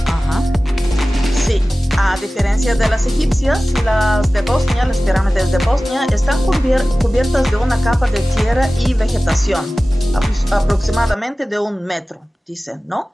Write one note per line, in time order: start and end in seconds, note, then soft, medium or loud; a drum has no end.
0.00 0.19 D#1 loud
0.00 11.14 C4 medium
0.00 11.14 F4 medium
0.00 1.45 F5 loud
0.08 kick loud
0.08 snare loud
0.08 clap loud
0.08 closed hi-hat medium
0.08 shaker medium
0.08 shaker soft
0.22 0.53 F1 loud
0.22 snare medium
0.22 closed hi-hat soft
0.22 shaker soft
0.32 open hi-hat loud
0.32 shaker medium
0.45 closed hi-hat soft
0.45 shaker soft
0.55 0.76 G1 medium
0.55 kick loud
0.55 closed hi-hat medium
0.55 reverse cymbal medium
0.55 shaker soft
0.67 clap soft
0.67 closed hi-hat soft
0.67 shaker soft
0.78 0.89 F1 loud
0.78 finger snap medium
0.78 snare medium
0.78 open hi-hat loud
0.78 shaker medium
0.84 snare medium
0.84 shaker medium
0.91 1.12 G#1 loud
0.91 snare medium
0.91 closed hi-hat soft
0.91 shaker medium
0.91 shaker soft
0.95 snare medium
0.95 shaker medium
1.00 snare medium
1.00 clap loud
1.00 closed hi-hat medium
1.00 shaker medium
1.00 shaker soft
1.08 snare medium
1.08 shaker medium
1.14 1.45 F1 medium
1.14 snare medium
1.14 closed hi-hat soft
1.14 shaker medium
1.14 shaker soft
1.18 snare medium
1.18 shaker medium
1.23 snare loud
1.23 snare medium
1.23 open hi-hat loud
1.23 shaker medium
1.37 snare medium
1.37 closed hi-hat medium
1.37 shaker soft
1.47 1.68 F1 loud
1.47 8.84 C5 loud
1.47 kick loud
1.47 closed hi-hat medium
1.47 ride medium
1.47 shaker medium
1.47 shaker soft
1.60 snare soft
1.60 closed hi-hat soft
1.70 1.91 F1 medium
1.70 open hi-hat loud
1.70 shaker medium
1.83 closed hi-hat medium
1.83 shaker soft
1.93 2.15 G#1 loud
1.93 kick loud
1.93 snare loud
1.93 clap loud
1.93 closed hi-hat medium
1.93 ride medium
1.93 shaker medium
1.93 shaker soft
2.16 snare soft
2.16 open hi-hat loud
2.16 shaker medium
2.29 closed hi-hat soft
2.29 shaker soft
2.39 2.73 F1 loud
2.39 kick loud
2.39 closed hi-hat medium
2.39 ride medium
2.39 shaker medium
2.39 shaker soft
2.52 snare soft
2.52 closed hi-hat soft
2.52 shaker soft
2.62 open hi-hat loud
2.62 shaker medium
2.75 3.19 D#1 medium
2.75 closed hi-hat soft
2.75 shaker soft
2.85 kick loud
2.85 snare loud
2.85 clap loud
2.85 closed hi-hat medium
2.85 ride medium
2.85 shaker medium
2.85 shaker soft
3.08 snare soft
3.08 open hi-hat loud
3.08 shaker medium
3.22 3.43 D#1 loud
3.22 closed hi-hat medium
3.22 shaker soft
3.31 kick loud
3.31 closed hi-hat medium
3.31 ride medium
3.31 shaker medium
3.31 shaker soft
3.45 3.89 D#1 loud
3.45 closed hi-hat soft
3.55 open hi-hat loud
3.55 shaker medium
3.68 snare soft
3.68 closed hi-hat medium
3.68 shaker soft
3.77 kick loud
3.77 snare loud
3.77 clap loud
3.77 closed hi-hat medium
3.77 ride medium
3.77 shaker medium
3.77 shaker soft
3.91 4.22 F1 loud
3.91 snare medium
4.01 open hi-hat loud
4.01 shaker medium
4.14 closed hi-hat soft
4.14 shaker soft
4.23 kick loud
4.23 closed hi-hat medium
4.23 ride medium
4.23 shaker medium
4.23 shaker soft
4.37 clap soft
4.37 closed hi-hat soft
4.37 shaker soft
4.47 4.81 F1 loud
4.47 finger snap medium
4.47 open hi-hat loud
4.47 open hi-hat medium
4.47 shaker medium
4.60 snare medium
4.60 closed hi-hat soft
4.60 shaker soft
4.70 kick loud
4.70 snare loud
4.70 clap loud
4.70 closed hi-hat medium
4.70 ride medium
4.70 shaker loud
4.70 shaker soft
4.83 4.92 F1 medium
4.83 kick medium
4.93 5.15 F1 loud
4.93 open hi-hat loud
4.93 shaker medium
5.06 snare soft
5.06 closed hi-hat medium
5.06 shaker soft
5.16 5.38 F1 loud
5.16 kick loud
5.16 closed hi-hat medium
5.16 ride medium
5.16 shaker medium
5.16 shaker soft
5.29 snare medium
5.29 closed hi-hat soft
5.39 5.61 F1 loud
5.39 open hi-hat loud
5.39 shaker medium
5.52 closed hi-hat medium
5.52 shaker soft
5.62 5.84 G#1 loud
5.62 kick loud
5.62 snare loud
5.62 clap loud
5.62 closed hi-hat medium
5.62 ride medium
5.62 shaker loud
5.62 shaker soft
5.85 snare medium
5.85 open hi-hat loud
5.85 shaker medium
5.98 closed hi-hat soft
5.98 shaker soft
6.08 6.43 F1 loud
6.08 kick loud
6.08 closed hi-hat medium
6.08 ride medium
6.08 shaker medium
6.08 shaker soft
6.22 snare soft
6.22 closed hi-hat soft
6.22 shaker soft
6.31 open hi-hat loud
6.31 shaker medium
6.45 6.89 D#1 loud
6.45 closed hi-hat soft
6.45 shaker soft
6.54 kick loud
6.54 snare loud
6.54 clap loud
6.54 closed hi-hat medium
6.54 ride medium
6.54 shaker medium
6.54 shaker soft
6.77 snare soft
6.77 open hi-hat loud
6.77 shaker medium
6.91 7.12 D#1 loud
6.91 closed hi-hat medium
6.91 shaker soft
7.01 kick loud
7.01 closed hi-hat medium
7.01 ride medium
7.01 shaker medium
7.01 shaker soft
7.14 7.58 D#1 loud
7.14 closed hi-hat soft
7.23 open hi-hat loud
7.23 shaker medium
7.37 snare soft
7.37 closed hi-hat medium
7.37 shaker soft
7.46 kick loud
7.46 snare loud
7.46 clap loud
7.46 closed hi-hat medium
7.46 ride medium
7.46 shaker medium
7.46 shaker soft
7.60 7.91 F1 loud
7.60 snare medium
7.70 open hi-hat loud
7.70 shaker medium
7.83 closed hi-hat soft
7.83 shaker soft
7.93 8.15 F1 loud
7.93 kick loud
7.93 closed hi-hat medium
7.93 ride medium
7.93 shaker medium
7.93 shaker soft
8.06 clap soft
8.06 closed hi-hat soft
8.06 shaker soft
8.16 8.61 F1 medium
8.16 finger snap medium
8.16 open hi-hat loud
8.16 open hi-hat medium
8.16 shaker medium
8.29 snare medium
8.29 closed hi-hat soft
8.29 shaker soft
8.39 kick loud
8.39 snare loud
8.39 clap loud
8.39 closed hi-hat medium
8.39 ride medium
8.39 shaker medium
8.39 shaker soft
8.52 kick medium
8.52 closed hi-hat soft
8.62 8.84 F1 loud
8.62 open hi-hat loud
8.62 shaker medium
8.75 snare soft
8.75 closed hi-hat soft
8.75 shaker soft
8.85 9.07 F1 loud
8.85 11.14 D#5 loud
8.85 kick loud
8.85 closed hi-hat medium
8.85 ride medium
8.85 shaker loud
8.85 shaker soft
8.98 snare medium
8.98 closed hi-hat soft
9.08 9.30 F1 loud
9.08 open hi-hat loud
9.08 shaker medium
9.22 closed hi-hat medium
9.22 shaker soft
9.31 9.53 G#1 loud
9.31 kick loud
9.31 snare loud
9.31 clap loud
9.31 closed hi-hat medium
9.31 ride medium
9.31 shaker loud
9.31 shaker soft
9.55 snare medium
9.55 open hi-hat loud
9.55 shaker medium
9.68 closed hi-hat soft
9.68 shaker soft
9.78 10.12 F1 medium
9.78 kick loud
9.78 closed hi-hat medium
9.78 ride medium
9.78 shaker medium
9.78 shaker soft
9.91 snare soft
9.91 closed hi-hat soft
9.91 shaker soft
10.01 open hi-hat loud
10.01 shaker medium
10.14 10.58 D#1 loud
10.14 closed hi-hat soft
10.14 shaker soft
10.23 kick loud
10.23 snare loud
10.23 clap loud
10.23 closed hi-hat medium
10.23 ride medium
10.23 shaker medium
10.23 shaker soft
10.46 snare soft
10.46 open hi-hat loud
10.46 shaker medium
10.60 10.81 D#1 loud
10.60 closed hi-hat medium
10.60 shaker soft
10.70 kick loud
10.70 closed hi-hat medium
10.70 ride medium
10.70 shaker medium
10.70 shaker soft
10.83 11.14 D#1 loud
10.83 closed hi-hat soft
10.93 open hi-hat loud
10.93 shaker medium
11.06 snare soft
11.06 closed hi-hat medium
11.06 shaker soft